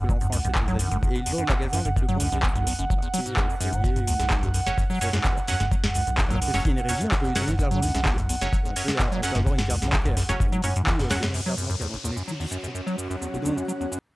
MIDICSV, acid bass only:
0, 0, Header, 1, 2, 480
1, 0, Start_track
1, 0, Tempo, 468750
1, 92, Time_signature, 4, 2, 24, 8
1, 14325, End_track
2, 0, Start_track
2, 0, Title_t, "Acid bass"
2, 0, Program_c, 0, 38
2, 93, Note_on_c, 0, 54, 82
2, 134, Note_off_c, 0, 54, 0
2, 217, Note_on_c, 0, 40, 75
2, 280, Note_off_c, 0, 40, 0
2, 333, Note_on_c, 0, 42, 76
2, 401, Note_off_c, 0, 42, 0
2, 457, Note_on_c, 0, 42, 76
2, 495, Note_off_c, 0, 42, 0
2, 572, Note_on_c, 0, 42, 80
2, 641, Note_off_c, 0, 42, 0
2, 696, Note_on_c, 0, 54, 101
2, 792, Note_off_c, 0, 54, 0
2, 812, Note_on_c, 0, 42, 77
2, 915, Note_off_c, 0, 42, 0
2, 936, Note_on_c, 0, 42, 101
2, 1000, Note_off_c, 0, 42, 0
2, 1051, Note_on_c, 0, 40, 79
2, 1120, Note_off_c, 0, 40, 0
2, 1176, Note_on_c, 0, 30, 76
2, 1215, Note_off_c, 0, 30, 0
2, 1291, Note_on_c, 0, 40, 78
2, 1360, Note_off_c, 0, 40, 0
2, 1415, Note_on_c, 0, 42, 77
2, 1480, Note_off_c, 0, 42, 0
2, 1531, Note_on_c, 0, 54, 82
2, 1573, Note_off_c, 0, 54, 0
2, 1656, Note_on_c, 0, 40, 76
2, 1720, Note_off_c, 0, 40, 0
2, 1771, Note_on_c, 0, 42, 74
2, 1841, Note_off_c, 0, 42, 0
2, 1896, Note_on_c, 0, 42, 79
2, 1935, Note_off_c, 0, 42, 0
2, 2012, Note_on_c, 0, 42, 83
2, 2081, Note_off_c, 0, 42, 0
2, 2136, Note_on_c, 0, 54, 105
2, 2232, Note_off_c, 0, 54, 0
2, 2252, Note_on_c, 0, 42, 79
2, 2355, Note_off_c, 0, 42, 0
2, 2376, Note_on_c, 0, 42, 101
2, 2440, Note_off_c, 0, 42, 0
2, 2492, Note_on_c, 0, 40, 84
2, 2561, Note_off_c, 0, 40, 0
2, 2616, Note_on_c, 0, 30, 76
2, 2655, Note_off_c, 0, 30, 0
2, 2732, Note_on_c, 0, 40, 74
2, 2801, Note_off_c, 0, 40, 0
2, 2856, Note_on_c, 0, 42, 80
2, 2920, Note_off_c, 0, 42, 0
2, 2972, Note_on_c, 0, 54, 79
2, 3013, Note_off_c, 0, 54, 0
2, 3096, Note_on_c, 0, 40, 78
2, 3160, Note_off_c, 0, 40, 0
2, 3212, Note_on_c, 0, 54, 100
2, 3281, Note_off_c, 0, 54, 0
2, 3337, Note_on_c, 0, 44, 77
2, 3432, Note_off_c, 0, 44, 0
2, 3452, Note_on_c, 0, 40, 79
2, 3577, Note_on_c, 0, 42, 103
2, 3592, Note_off_c, 0, 40, 0
2, 3640, Note_off_c, 0, 42, 0
2, 3691, Note_on_c, 0, 42, 103
2, 3815, Note_on_c, 0, 45, 75
2, 3830, Note_off_c, 0, 42, 0
2, 3911, Note_off_c, 0, 45, 0
2, 3930, Note_on_c, 0, 40, 81
2, 4000, Note_off_c, 0, 40, 0
2, 4055, Note_on_c, 0, 30, 77
2, 4094, Note_off_c, 0, 30, 0
2, 4171, Note_on_c, 0, 40, 80
2, 4240, Note_off_c, 0, 40, 0
2, 4296, Note_on_c, 0, 42, 76
2, 4360, Note_off_c, 0, 42, 0
2, 4411, Note_on_c, 0, 54, 83
2, 4453, Note_off_c, 0, 54, 0
2, 4536, Note_on_c, 0, 40, 78
2, 4600, Note_off_c, 0, 40, 0
2, 4651, Note_on_c, 0, 42, 74
2, 4720, Note_off_c, 0, 42, 0
2, 4777, Note_on_c, 0, 42, 75
2, 4815, Note_off_c, 0, 42, 0
2, 4892, Note_on_c, 0, 42, 82
2, 4961, Note_off_c, 0, 42, 0
2, 5016, Note_on_c, 0, 54, 99
2, 5112, Note_off_c, 0, 54, 0
2, 5131, Note_on_c, 0, 42, 77
2, 5235, Note_off_c, 0, 42, 0
2, 5256, Note_on_c, 0, 42, 97
2, 5320, Note_off_c, 0, 42, 0
2, 5371, Note_on_c, 0, 40, 80
2, 5440, Note_off_c, 0, 40, 0
2, 5496, Note_on_c, 0, 30, 77
2, 5535, Note_off_c, 0, 30, 0
2, 5611, Note_on_c, 0, 40, 76
2, 5680, Note_off_c, 0, 40, 0
2, 5736, Note_on_c, 0, 42, 78
2, 5800, Note_off_c, 0, 42, 0
2, 5851, Note_on_c, 0, 54, 86
2, 5893, Note_off_c, 0, 54, 0
2, 5975, Note_on_c, 0, 40, 75
2, 6040, Note_off_c, 0, 40, 0
2, 6091, Note_on_c, 0, 42, 76
2, 6160, Note_off_c, 0, 42, 0
2, 6216, Note_on_c, 0, 42, 76
2, 6255, Note_off_c, 0, 42, 0
2, 6332, Note_on_c, 0, 42, 80
2, 6401, Note_off_c, 0, 42, 0
2, 6456, Note_on_c, 0, 54, 101
2, 6552, Note_off_c, 0, 54, 0
2, 6573, Note_on_c, 0, 42, 76
2, 6675, Note_off_c, 0, 42, 0
2, 6696, Note_on_c, 0, 42, 105
2, 6760, Note_off_c, 0, 42, 0
2, 6813, Note_on_c, 0, 40, 78
2, 6881, Note_off_c, 0, 40, 0
2, 6938, Note_on_c, 0, 30, 75
2, 6975, Note_off_c, 0, 30, 0
2, 7053, Note_on_c, 0, 40, 78
2, 7121, Note_off_c, 0, 40, 0
2, 7177, Note_on_c, 0, 42, 77
2, 7240, Note_off_c, 0, 42, 0
2, 7293, Note_on_c, 0, 54, 84
2, 7334, Note_off_c, 0, 54, 0
2, 7418, Note_on_c, 0, 40, 79
2, 7481, Note_off_c, 0, 40, 0
2, 7532, Note_on_c, 0, 42, 77
2, 7601, Note_off_c, 0, 42, 0
2, 7658, Note_on_c, 0, 42, 78
2, 7696, Note_off_c, 0, 42, 0
2, 7773, Note_on_c, 0, 42, 82
2, 7841, Note_off_c, 0, 42, 0
2, 7896, Note_on_c, 0, 54, 103
2, 7992, Note_off_c, 0, 54, 0
2, 8013, Note_on_c, 0, 42, 81
2, 8115, Note_off_c, 0, 42, 0
2, 8137, Note_on_c, 0, 42, 101
2, 8200, Note_off_c, 0, 42, 0
2, 8253, Note_on_c, 0, 40, 84
2, 8321, Note_off_c, 0, 40, 0
2, 8378, Note_on_c, 0, 30, 77
2, 8416, Note_off_c, 0, 30, 0
2, 8492, Note_on_c, 0, 40, 75
2, 8561, Note_off_c, 0, 40, 0
2, 8617, Note_on_c, 0, 42, 78
2, 8681, Note_off_c, 0, 42, 0
2, 8732, Note_on_c, 0, 54, 82
2, 8774, Note_off_c, 0, 54, 0
2, 8857, Note_on_c, 0, 40, 75
2, 8921, Note_off_c, 0, 40, 0
2, 8972, Note_on_c, 0, 42, 80
2, 9041, Note_off_c, 0, 42, 0
2, 9097, Note_on_c, 0, 42, 75
2, 9135, Note_off_c, 0, 42, 0
2, 9212, Note_on_c, 0, 42, 83
2, 9281, Note_off_c, 0, 42, 0
2, 9337, Note_on_c, 0, 54, 101
2, 9432, Note_off_c, 0, 54, 0
2, 9453, Note_on_c, 0, 42, 75
2, 9555, Note_off_c, 0, 42, 0
2, 9577, Note_on_c, 0, 42, 100
2, 9641, Note_off_c, 0, 42, 0
2, 9692, Note_on_c, 0, 40, 80
2, 9761, Note_off_c, 0, 40, 0
2, 9817, Note_on_c, 0, 30, 77
2, 9855, Note_off_c, 0, 30, 0
2, 9933, Note_on_c, 0, 40, 76
2, 10001, Note_off_c, 0, 40, 0
2, 10057, Note_on_c, 0, 42, 76
2, 10121, Note_off_c, 0, 42, 0
2, 10172, Note_on_c, 0, 54, 81
2, 10214, Note_off_c, 0, 54, 0
2, 10297, Note_on_c, 0, 40, 75
2, 10360, Note_off_c, 0, 40, 0
2, 10412, Note_on_c, 0, 42, 75
2, 10481, Note_off_c, 0, 42, 0
2, 10536, Note_on_c, 0, 42, 78
2, 10575, Note_off_c, 0, 42, 0
2, 10652, Note_on_c, 0, 42, 80
2, 10721, Note_off_c, 0, 42, 0
2, 10777, Note_on_c, 0, 54, 102
2, 10872, Note_off_c, 0, 54, 0
2, 10892, Note_on_c, 0, 42, 76
2, 10995, Note_off_c, 0, 42, 0
2, 11017, Note_on_c, 0, 42, 98
2, 11081, Note_off_c, 0, 42, 0
2, 11132, Note_on_c, 0, 40, 85
2, 11201, Note_off_c, 0, 40, 0
2, 11256, Note_on_c, 0, 30, 80
2, 11295, Note_off_c, 0, 30, 0
2, 11372, Note_on_c, 0, 40, 73
2, 11441, Note_off_c, 0, 40, 0
2, 11497, Note_on_c, 0, 42, 77
2, 11561, Note_off_c, 0, 42, 0
2, 11613, Note_on_c, 0, 42, 78
2, 11681, Note_off_c, 0, 42, 0
2, 11736, Note_on_c, 0, 54, 98
2, 11832, Note_off_c, 0, 54, 0
2, 11852, Note_on_c, 0, 42, 75
2, 11955, Note_off_c, 0, 42, 0
2, 11976, Note_on_c, 0, 42, 93
2, 12040, Note_off_c, 0, 42, 0
2, 12091, Note_on_c, 0, 40, 82
2, 12160, Note_off_c, 0, 40, 0
2, 12216, Note_on_c, 0, 30, 75
2, 12255, Note_off_c, 0, 30, 0
2, 12332, Note_on_c, 0, 40, 73
2, 12401, Note_off_c, 0, 40, 0
2, 12456, Note_on_c, 0, 42, 72
2, 12520, Note_off_c, 0, 42, 0
2, 12571, Note_on_c, 0, 54, 77
2, 12613, Note_off_c, 0, 54, 0
2, 12695, Note_on_c, 0, 40, 72
2, 12760, Note_off_c, 0, 40, 0
2, 12811, Note_on_c, 0, 42, 73
2, 12880, Note_off_c, 0, 42, 0
2, 12936, Note_on_c, 0, 42, 72
2, 12975, Note_off_c, 0, 42, 0
2, 13051, Note_on_c, 0, 42, 83
2, 13121, Note_off_c, 0, 42, 0
2, 13176, Note_on_c, 0, 54, 97
2, 13272, Note_off_c, 0, 54, 0
2, 13292, Note_on_c, 0, 42, 74
2, 13395, Note_off_c, 0, 42, 0
2, 13415, Note_on_c, 0, 42, 95
2, 13480, Note_off_c, 0, 42, 0
2, 13531, Note_on_c, 0, 40, 79
2, 13600, Note_off_c, 0, 40, 0
2, 13655, Note_on_c, 0, 30, 74
2, 13694, Note_off_c, 0, 30, 0
2, 13770, Note_on_c, 0, 40, 76
2, 13840, Note_off_c, 0, 40, 0
2, 13895, Note_on_c, 0, 42, 76
2, 13959, Note_off_c, 0, 42, 0
2, 14010, Note_on_c, 0, 54, 83
2, 14052, Note_off_c, 0, 54, 0
2, 14135, Note_on_c, 0, 40, 73
2, 14200, Note_off_c, 0, 40, 0
2, 14251, Note_on_c, 0, 42, 72
2, 14320, Note_off_c, 0, 42, 0
2, 14325, End_track
0, 0, End_of_file